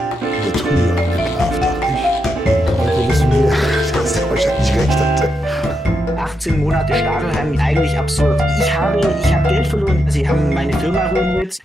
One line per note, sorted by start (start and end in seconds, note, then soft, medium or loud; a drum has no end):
0.00 0.69 A#2 medium
0.11 high bongo medium
0.11 high conga soft
0.11 long guiro medium
0.21 0.52 C4 loud
0.21 0.52 D4 medium
0.21 0.52 F4 medium
0.21 0.52 A4 loud
0.33 high bongo soft
0.33 high conga soft
0.33 claves medium
0.54 high bongo medium
0.54 high conga loud
0.54 short guiro medium
0.64 0.94 C4 loud
0.64 0.94 D4 loud
0.64 0.94 F4 medium
0.64 0.95 A4 loud
0.75 1.15 F2 loud
0.75 high bongo soft
0.75 high conga soft
0.75 short guiro medium
0.97 1.18 D5 medium
0.97 high bongo medium
0.97 high conga soft
0.97 long guiro medium
0.97 claves medium
1.07 1.37 C4 medium
1.07 1.37 D4 medium
1.07 1.37 F4 medium
1.07 1.38 A4 medium
1.18 1.38 A#1 medium
1.18 1.39 E5 medium
1.18 high conga soft
1.39 2.39 A1 medium
1.39 1.60 F5 medium
1.39 high bongo soft
1.39 low bongo medium
1.39 high conga medium
1.39 short guiro medium
1.50 1.80 C4 medium
1.50 1.80 D4 medium
1.50 1.80 F4 medium
1.50 1.80 A4 loud
1.61 1.82 F#5 loud
1.61 high bongo soft
1.61 high conga medium
1.61 short guiro medium
1.82 2.03 G5 loud
1.82 high bongo medium
1.82 high conga soft
1.82 long guiro medium
1.82 claves medium
1.93 2.23 C4 medium
1.93 2.23 C#4 medium
1.93 2.23 E4 medium
1.93 2.23 G4 medium
2.03 2.24 F5 loud
2.03 high bongo soft
2.03 high conga soft
2.24 2.45 E5 medium
2.24 high bongo medium
2.24 high conga loud
2.24 short guiro medium
2.35 2.65 C4 medium
2.35 2.65 C#4 medium
2.35 2.65 E4 medium
2.35 2.66 A4 medium
2.45 3.05 E2 loud
2.45 2.66 C#5 loud
2.45 high bongo soft
2.45 high conga soft
2.45 low conga medium
2.45 short guiro medium
2.45 claves medium
2.67 2.87 C5 medium
2.67 high bongo medium
2.67 high conga soft
2.67 low conga medium
2.67 long guiro medium
2.78 3.08 C4 medium
2.78 3.07 C#4 medium
2.78 3.08 E4 medium
2.78 3.08 G4 medium
2.88 3.08 A#4 loud
2.88 high conga soft
3.09 4.09 D2 loud
3.09 3.30 A4 medium
3.09 high bongo soft
3.09 low bongo medium
3.09 high conga medium
3.09 short guiro medium
3.09 claves medium
3.20 3.50 C4 medium
3.20 3.50 C#4 medium
3.20 3.50 E4 medium
3.20 3.50 G4 medium
3.31 3.51 G#4 medium
3.31 high bongo soft
3.31 short guiro medium
3.52 3.73 G4 medium
3.52 high bongo medium
3.52 high conga soft
3.52 long guiro medium
3.62 3.92 C4 medium
3.62 3.92 E4 medium
3.62 3.92 F4 medium
3.62 3.92 A4 medium
3.73 3.94 A4 loud
3.73 high bongo soft
3.73 high conga soft
3.73 claves medium
3.94 4.15 A#4 medium
3.94 high bongo medium
3.94 high conga loud
3.94 short guiro medium
4.04 4.34 C4 medium
4.04 4.34 E4 medium
4.04 4.35 F4 medium
4.04 4.35 A4 medium
4.15 4.55 A1 loud
4.15 4.37 C5 medium
4.15 high bongo soft
4.15 high conga soft
4.15 short guiro medium
4.36 5.07 C#5 medium
4.36 high bongo medium
4.36 high conga soft
4.36 long guiro medium
4.36 claves medium
4.47 4.77 C#4 medium
4.47 4.77 E4 medium
4.47 4.78 G4 medium
4.47 4.78 C5 medium
4.57 4.77 C2 medium
4.57 high conga soft
4.78 5.79 D2 loud
4.78 high bongo soft
4.78 low bongo medium
4.78 high conga medium
4.78 short guiro medium
4.88 5.19 C#4 loud
4.88 5.19 E4 medium
4.88 5.19 G4 loud
4.88 5.20 C5 loud
5.00 high bongo soft
5.00 short guiro medium
5.21 cowbell loud
5.21 high conga soft
5.21 claves medium
5.42 5.64 D5 medium
5.42 high conga soft
5.64 5.85 E5 medium
5.64 cowbell medium
5.64 high conga medium
5.85 6.45 A1 loud
5.85 6.14 F3 medium
5.85 6.14 C4 medium
5.85 6.14 E4 medium
5.85 cowbell medium
5.85 high conga soft
5.85 low conga medium
5.85 claves medium
6.07 cowbell loud
6.07 high conga soft
6.28 high conga soft
6.48 7.49 G1 medium
6.48 cowbell medium
6.48 high conga medium
6.48 claves medium
6.70 6.91 E5 medium
6.70 high conga medium
6.90 7.52 A3 medium
6.90 7.52 A#3 medium
6.90 7.52 F4 medium
6.90 7.04 F5 medium
6.90 cowbell loud
6.90 high conga soft
7.12 high conga soft
7.12 claves medium
7.34 cowbell medium
7.34 high conga medium
7.54 8.14 D2 medium
7.54 cowbell medium
7.54 high conga soft
7.76 7.97 F5 medium
7.76 cowbell loud
7.76 high conga soft
7.76 claves medium
7.98 8.18 A4 medium
7.98 high conga soft
8.17 9.18 D2 medium
8.17 8.39 D5 medium
8.17 cowbell medium
8.17 high conga medium
8.39 8.60 F5 medium
8.39 cowbell medium
8.39 high conga medium
8.60 8.82 E5 medium
8.60 cowbell loud
8.60 high conga soft
8.60 claves medium
8.81 10.28 F3 medium
8.81 10.29 C4 soft
8.81 10.30 E4 medium
8.81 9.03 D5 medium
8.81 high conga soft
9.02 9.25 D#5 medium
9.02 cowbell medium
9.02 high conga medium
9.23 9.84 D2 loud
9.23 9.45 E5 medium
9.23 cowbell medium
9.23 high conga soft
9.23 low conga medium
9.23 claves medium
9.45 9.58 F5 medium
9.45 cowbell loud
9.45 high conga soft
9.66 high conga soft
9.87 10.88 D2 medium
9.87 cowbell medium
9.87 high conga medium
9.87 claves medium
10.29 10.91 F3 medium
10.29 10.91 C4 medium
10.29 10.92 E4 medium
10.29 cowbell loud
10.29 high conga soft
10.52 high conga soft
10.52 claves medium
10.72 10.94 F5 medium
10.72 cowbell medium
10.72 high conga medium
10.93 11.33 A1 loud
10.93 11.11 E5 medium
10.93 cowbell medium
10.93 high conga soft
11.12 11.15 E5 medium
11.12 cowbell loud
11.12 claves medium
11.16 11.42 F5 medium
11.16 high conga soft
11.36 11.42 A1 medium
11.36 high conga soft